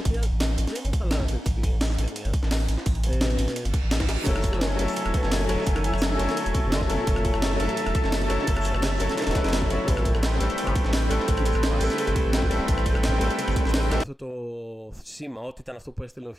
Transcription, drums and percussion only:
0.05 kick, closed hi-hat, ride
0.14 ride
0.23 closed hi-hat, ride
0.40 snare, closed hi-hat, ride
0.58 closed hi-hat, ride
0.67 snare, closed hi-hat
0.75 closed hi-hat, ride
0.85 closed hi-hat, ride
0.93 kick, closed hi-hat, ride
1.11 snare, closed hi-hat, ride
1.20 kick, snare
1.28 closed hi-hat, ride
1.46 kick, closed hi-hat, ride
1.63 kick, closed hi-hat, ride
1.81 snare, closed hi-hat, ride
1.90 snare
1.98 closed hi-hat, ride
2.08 closed hi-hat
2.16 closed hi-hat, ride
2.25 ride
2.34 kick, closed hi-hat, ride
2.43 snare
2.51 snare, closed hi-hat, open hi-hat
2.60 ride
2.68 closed hi-hat, ride
2.78 snare
2.86 kick, closed hi-hat, ride
2.95 ride
3.04 closed hi-hat, ride
3.13 closed hi-hat
3.21 snare, closed hi-hat, ride
3.30 closed hi-hat
3.39 closed hi-hat, ride
3.48 snare, closed hi-hat
3.56 closed hi-hat, ride
3.65 closed hi-hat, ride
3.74 kick, closed hi-hat, ride
3.91 snare, closed hi-hat, ride
4.00 kick, snare, ride
4.09 snare, closed hi-hat, ride
4.26 kick, closed hi-hat, ride
4.36 cross-stick
4.44 kick, closed hi-hat, ride
4.53 cross-stick
4.61 snare, closed hi-hat, ride
4.70 snare
4.79 closed hi-hat, ride
4.88 closed hi-hat
4.96 closed hi-hat, ride
5.06 cross-stick, ride
5.14 kick, closed hi-hat, ride
5.23 snare
5.32 snare, closed hi-hat, open hi-hat
5.41 ride
5.49 cross-stick, closed hi-hat, ride
5.58 snare
5.67 kick, closed hi-hat, ride
5.76 cross-stick, ride
5.84 closed hi-hat, ride
5.94 cross-stick
6.02 snare, closed hi-hat, ride
6.19 closed hi-hat, ride
6.29 snare, closed hi-hat
6.37 closed hi-hat, ride
6.46 closed hi-hat, ride
6.54 kick, closed hi-hat, ride
6.72 snare, closed hi-hat, ride
6.81 kick, snare
6.90 closed hi-hat, ride
7.07 kick, closed hi-hat, ride
7.16 cross-stick
7.25 kick, closed hi-hat, ride
7.34 cross-stick
7.42 snare, closed hi-hat, ride
7.51 snare
7.60 closed hi-hat, ride
7.69 closed hi-hat
7.77 closed hi-hat, ride
7.86 cross-stick, ride
7.95 kick, closed hi-hat, ride
8.04 snare
8.12 snare, closed hi-hat, open hi-hat
8.21 ride
8.30 cross-stick, closed hi-hat, ride
8.39 snare
8.47 kick, closed hi-hat, ride
8.56 cross-stick, ride
8.65 closed hi-hat, ride
8.75 cross-stick
8.82 snare, closed hi-hat, ride
9.00 closed hi-hat, ride
9.10 snare, closed hi-hat
9.18 snare, closed hi-hat, ride
9.22 snare, ride
9.27 snare, closed hi-hat, ride
9.31 snare, ride
9.35 kick, snare, closed hi-hat, ride
9.44 snare, ride
9.49 snare, ride
9.53 snare, closed hi-hat, ride
9.62 kick, snare
9.70 closed hi-hat, ride
9.88 kick, closed hi-hat, ride
9.97 cross-stick
10.05 kick, closed hi-hat, ride
10.15 cross-stick
10.23 snare, closed hi-hat, ride
10.32 snare
10.40 closed hi-hat, ride
10.50 closed hi-hat
10.58 closed hi-hat, ride
10.67 cross-stick, ride
10.75 kick, closed hi-hat, ride
10.84 snare
10.93 snare, closed hi-hat, open hi-hat
11.02 ride
11.11 cross-stick, closed hi-hat, ride
11.20 snare
11.28 kick, closed hi-hat, ride
11.37 cross-stick, ride
11.45 closed hi-hat, ride
11.55 cross-stick
11.63 snare, closed hi-hat, ride
11.81 closed hi-hat, ride
11.90 snare, closed hi-hat
11.98 closed hi-hat, ride
12.07 closed hi-hat, ride
12.16 kick, closed hi-hat, ride
12.33 snare, closed hi-hat, ride
12.42 kick, snare
12.51 closed hi-hat, ride
12.68 kick, closed hi-hat, ride
12.78 cross-stick
12.86 kick, closed hi-hat, ride
12.95 cross-stick
13.03 snare, closed hi-hat, ride
13.12 snare
13.21 closed hi-hat, ride
13.30 closed hi-hat
13.39 closed hi-hat, ride
13.48 cross-stick, ride
13.56 kick, closed hi-hat, ride
13.65 snare
13.74 snare, closed hi-hat, open hi-hat
13.83 ride
13.91 cross-stick, snare, closed hi-hat, ride
14.00 snare, ride

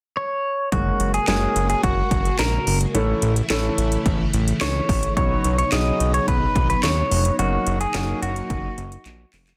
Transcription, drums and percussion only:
0.72 kick, closed hi-hat
1.00 closed hi-hat
1.14 closed hi-hat
1.28 snare, clap, closed hi-hat
1.56 closed hi-hat
1.70 closed hi-hat
1.83 kick, closed hi-hat
2.11 kick, closed hi-hat
2.25 closed hi-hat
2.39 snare, clap, closed hi-hat
2.67 open hi-hat
2.81 closed hi-hat
2.95 closed hi-hat
3.22 closed hi-hat
3.36 closed hi-hat
3.50 snare, clap, closed hi-hat
3.78 closed hi-hat
3.92 closed hi-hat
4.06 kick, closed hi-hat
4.34 closed hi-hat
4.48 closed hi-hat
4.61 snare, clap, closed hi-hat
4.89 kick, open hi-hat
5.03 closed hi-hat
5.17 kick, closed hi-hat
5.44 closed hi-hat
5.58 closed hi-hat
5.72 snare, clap, closed hi-hat
6.00 closed hi-hat
6.14 closed hi-hat
6.28 kick, closed hi-hat
6.56 kick, closed hi-hat
6.70 closed hi-hat
6.83 snare, clap, closed hi-hat
7.12 open hi-hat
7.25 closed hi-hat
7.39 closed hi-hat
7.67 closed hi-hat
7.81 closed hi-hat
7.94 snare, clap, closed hi-hat
8.23 closed hi-hat
8.36 closed hi-hat
8.50 kick, closed hi-hat
8.78 closed hi-hat
8.92 closed hi-hat
9.06 clap, closed hi-hat
9.33 clap, open hi-hat
9.47 clap, closed hi-hat

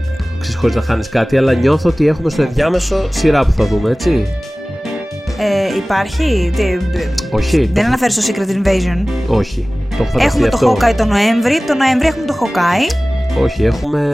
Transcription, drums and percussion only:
0.04 closed hi-hat
0.20 kick, cross-stick, closed hi-hat
0.62 closed hi-hat
0.87 closed hi-hat
1.04 closed hi-hat
1.47 closed hi-hat
1.72 closed hi-hat
1.89 kick, cross-stick, closed hi-hat
2.31 closed hi-hat
2.58 closed hi-hat
2.74 crash
3.16 closed hi-hat
3.42 closed hi-hat
3.58 kick, snare, closed hi-hat
4.00 closed hi-hat
4.25 closed hi-hat
4.43 closed hi-hat
4.85 closed hi-hat
5.11 closed hi-hat
5.27 kick, snare, closed hi-hat
5.69 open hi-hat
5.97 closed hi-hat
6.12 closed hi-hat
6.54 closed hi-hat
6.80 closed hi-hat
6.96 kick, snare, closed hi-hat
7.38 closed hi-hat
7.63 closed hi-hat
7.80 closed hi-hat
8.23 closed hi-hat
8.49 closed hi-hat
8.65 kick, snare, closed hi-hat
9.07 open hi-hat
9.34 closed hi-hat
9.49 closed hi-hat
9.91 closed hi-hat
10.18 closed hi-hat
10.34 kick, snare, closed hi-hat
10.75 snare, closed hi-hat
11.01 closed hi-hat
11.18 closed hi-hat
11.61 closed hi-hat
11.87 closed hi-hat
12.03 kick, snare, closed hi-hat
12.45 closed hi-hat
12.72 closed hi-hat
12.87 closed hi-hat
13.29 closed hi-hat
13.56 closed hi-hat
13.72 kick, snare, closed hi-hat

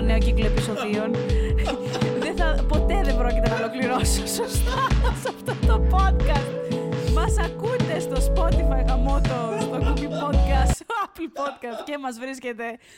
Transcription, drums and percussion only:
0.21 closed hi-hat
0.42 snare
0.57 snare, closed hi-hat
0.93 closed hi-hat
1.14 snare
1.29 kick, closed hi-hat
1.50 kick
1.65 closed hi-hat
1.86 snare
2.01 snare, closed hi-hat
2.22 closed hi-hat
2.38 closed hi-hat
2.58 closed hi-hat
2.74 kick, closed hi-hat
3.10 closed hi-hat
3.30 closed hi-hat
3.46 snare, closed hi-hat
3.82 closed hi-hat
4.03 kick
4.18 closed hi-hat
4.54 kick, open hi-hat
4.75 snare
4.90 snare, closed hi-hat
5.11 snare
5.27 closed hi-hat
5.48 snare
5.63 kick, closed hi-hat
5.99 closed hi-hat
6.20 snare
6.35 snare, closed hi-hat
6.71 closed hi-hat
6.92 snare
7.07 kick, closed hi-hat
7.28 kick
7.44 closed hi-hat
7.64 snare
7.80 snare, closed hi-hat
8.00 closed hi-hat
8.16 closed hi-hat
8.36 closed hi-hat
8.52 kick, closed hi-hat
8.88 closed hi-hat
9.09 closed hi-hat
9.25 snare, closed hi-hat
9.61 closed hi-hat
9.81 kick
9.97 closed hi-hat
10.33 kick, open hi-hat
10.54 snare
10.69 snare, closed hi-hat

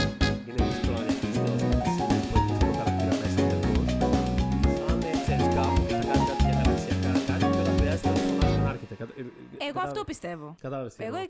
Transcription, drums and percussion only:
0.21 kick, snare
0.58 kick, crash
0.71 ride
0.83 kick, hi-hat pedal
0.97 ride
1.09 snare, ride
1.22 snare, ride
1.34 hi-hat pedal
1.47 ride
1.59 ride
1.72 kick, ride
1.85 hi-hat pedal
1.98 snare, ride
2.10 snare, ride
2.23 snare, ride
2.36 kick, hi-hat pedal
2.48 ride
2.61 kick, ride
2.74 ride
2.86 hi-hat pedal
3.00 ride
3.12 snare, ride
3.25 snare, ride
3.37 snare, hi-hat pedal
3.50 ride
3.63 ride
3.75 kick, ride
3.88 hi-hat pedal
4.01 snare, ride
4.13 snare, ride
4.26 ride
4.38 kick, hi-hat pedal
4.52 ride
4.63 kick, ride
4.77 ride
4.89 kick, hi-hat pedal
5.02 ride
5.13 snare, ride
5.27 ride
5.39 hi-hat pedal
5.51 ride
5.64 ride
5.76 kick, ride
5.89 hi-hat pedal
6.02 ride
6.14 snare, ride
6.27 snare, ride
6.40 kick, hi-hat pedal
6.53 ride
6.65 kick, ride
6.78 ride
6.90 snare, hi-hat pedal
7.03 ride
7.15 snare, ride
7.28 ride
7.40 hi-hat pedal
7.53 ride
7.65 ride
7.78 kick, ride
7.91 hi-hat pedal
8.03 snare, ride
8.16 snare, ride
8.29 ride
8.41 kick, crash

